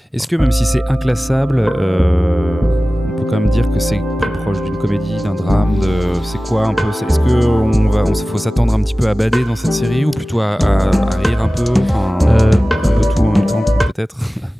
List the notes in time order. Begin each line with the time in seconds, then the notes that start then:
0.39 A1 E3 C4 D4 G4 C5
0.71 shaker
1.03 shaker
1.35 shaker
1.54 shaker
1.67 cross-stick, shaker
1.99 D2, shaker
2.18 shaker
2.31 shaker
2.62 A1, shaker
2.82 shaker
2.94 shaker
3.26 shaker
3.45 A1, shaker
3.59 shaker
3.91 shaker
4.09 shaker
4.22 cross-stick, shaker
4.54 shaker
4.73 shaker
4.87 shaker
5.18 shaker
5.37 shaker
5.49 A1 E3 A3 C4 D4 E4 G4 A4, shaker
5.82 shaker
6.01 shaker
6.14 shaker
6.46 shaker
6.65 shaker
6.78 cross-stick, shaker
7.08 D2 E3 A3 D4, shaker
7.13 G4
7.29 shaker
7.42 shaker
7.73 A1, shaker
7.92 shaker
8.04 E3 A3 D4 G4, shaker
8.37 shaker
8.56 A1, shaker
8.69 shaker
8.88 shaker
9.01 shaker
9.20 shaker
9.33 cross-stick, shaker
9.64 E3 A3 D4 G4, shaker
9.83 shaker
10.59 A1 E3 A3 B3 D4 E4 B4 D5 B5, kick, closed hi-hat, shaker
10.63 G4
10.80 tabla tin, shaker
10.93 tabla na, low conga, shaker
11.11 closed hi-hat, shaker
11.25 kick, cross-stick, closed hi-hat, shaker
11.43 tabla tin, tabla ge
11.57 closed hi-hat, shaker
11.66 closed hi-hat
11.75 closed hi-hat, low conga, shaker
11.89 kick, closed hi-hat, tabla na, shaker
12.08 tabla na
12.19 D2 E3 A3 D4, closed hi-hat, tabla na, tabla tin, shaker
12.23 G4
12.40 closed hi-hat, shaker
12.53 kick, closed hi-hat, low conga, shaker
12.71 cross-stick, tabla tin, tabla ge
12.84 A1, shaker
13.03 closed hi-hat, shaker
13.15 E3 A3 D4 G4, kick, closed hi-hat, shaker
13.35 tabla tin, low conga, shaker
13.48 shaker
13.67 A1, closed hi-hat, shaker
13.80 kick, cross-stick, closed hi-hat, shaker